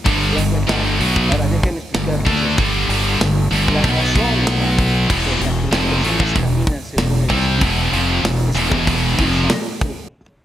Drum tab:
CC |----------------|----------------|x---------------|----------------|
HH |o-o-o-o-o-o-o-o-|o-o-o-o-o-o-o-o-|--o-o-o-o-o-o-o-|o-o-o-o-o-o-o-o-|
SD |----o-------o---|----o-------o---|----o-------o---|----o-------o---|
BD |o------oo-o---o-|o------oo-o---o-|o------oo-o---o-|o------oo-o---o-|